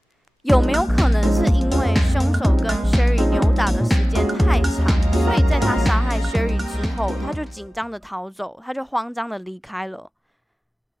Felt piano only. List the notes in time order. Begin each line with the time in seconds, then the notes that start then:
0.49 F3 G#3 C4 C#4 D#4
1.22 F3 G#3 C4 C#4 D#4
1.36 F3 G#3 C4 C#4 F4
1.71 F3 G#3 C4 C#4 F4
2.44 F3 G#3 C4 C#4 D#4
3.18 F3 G#3 C4 C#4 D#4
3.31 F3 G#3 C4 C#4 D#4
4.15 A#3 C#4 F4 F#4 G#4
4.39 A#3 C#4 F4 F#4 G#4
5.13 A#3 C#4 F4 F#4 G#4
5.27 A#3 C#4 F4 F#4 A#4
5.61 A#3 C#4 F4 F#4 A#4
6.35 G3 A#3 C4 D#4
7.08 G3 A#3 C4 D#4
7.21 G3 A#3 C4 D#4
8.05 G3 A#3 C4 D#4